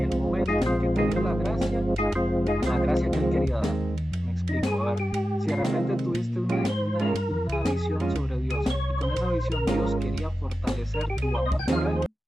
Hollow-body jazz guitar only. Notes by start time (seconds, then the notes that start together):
0.96 D#3 G#3 C4
3.12 D#3 G#3 C4
3.61 D#3 G#3 C4
5.64 D#3 G#3 C4
6.49 G#3 C#4 F4
7.00 G#3 C#4 F4
8.00 G#3 C#4 F4
9.68 G#3 C#4 F4
11.69 F3 C4 D#4 G#4